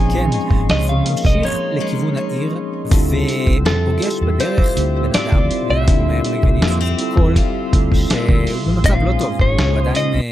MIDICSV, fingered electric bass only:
0, 0, Header, 1, 3, 480
1, 0, Start_track
1, 0, Key_signature, -1, "minor"
1, 0, Tempo, 740741
1, 1890, Time_signature, 4, 2, 24, 8
1, 6625, End_track
2, 0, Start_track
2, 0, Title_t, "Fingered electric bass"
2, 0, Program_c, 0, 33
2, 0, Note_on_c, 0, 34, 103
2, 170, Note_off_c, 0, 34, 0
2, 330, Note_on_c, 0, 32, 97
2, 430, Note_off_c, 0, 32, 0
2, 450, Note_on_c, 0, 37, 100
2, 650, Note_off_c, 0, 37, 0
2, 809, Note_on_c, 0, 36, 98
2, 910, Note_off_c, 0, 36, 0
2, 1890, Note_on_c, 0, 38, 105
2, 2090, Note_off_c, 0, 38, 0
2, 2250, Note_on_c, 0, 36, 101
2, 2370, Note_off_c, 0, 36, 0
2, 2370, Note_on_c, 0, 41, 97
2, 2570, Note_off_c, 0, 41, 0
2, 2730, Note_on_c, 0, 40, 87
2, 2830, Note_off_c, 0, 40, 0
2, 3090, Note_on_c, 0, 38, 96
2, 3290, Note_off_c, 0, 38, 0
2, 3450, Note_on_c, 0, 38, 93
2, 3550, Note_off_c, 0, 38, 0
2, 3691, Note_on_c, 0, 36, 96
2, 3810, Note_off_c, 0, 36, 0
2, 3810, Note_on_c, 0, 38, 105
2, 4010, Note_off_c, 0, 38, 0
2, 4169, Note_on_c, 0, 36, 104
2, 4294, Note_off_c, 0, 36, 0
2, 4294, Note_on_c, 0, 41, 99
2, 4492, Note_off_c, 0, 41, 0
2, 4650, Note_on_c, 0, 40, 89
2, 4750, Note_off_c, 0, 40, 0
2, 5011, Note_on_c, 0, 38, 89
2, 5211, Note_off_c, 0, 38, 0
2, 5371, Note_on_c, 0, 38, 88
2, 5471, Note_off_c, 0, 38, 0
2, 5614, Note_on_c, 0, 33, 103
2, 5712, Note_off_c, 0, 33, 0
2, 5730, Note_on_c, 0, 34, 106
2, 5930, Note_off_c, 0, 34, 0
2, 6090, Note_on_c, 0, 32, 94
2, 6190, Note_off_c, 0, 32, 0
2, 6213, Note_on_c, 0, 37, 99
2, 6412, Note_off_c, 0, 37, 0
2, 6571, Note_on_c, 0, 36, 82
2, 6625, Note_off_c, 0, 36, 0
2, 6625, End_track
3, 0, Start_track
3, 0, Title_t, "Muted fingered electric bass strokes"
3, 3333, Note_on_c, 9, 29, 46
3, 3397, Note_off_c, 9, 29, 0
3, 5254, Note_on_c, 9, 29, 48
3, 5319, Note_off_c, 9, 29, 0
3, 6625, End_track
0, 0, End_of_file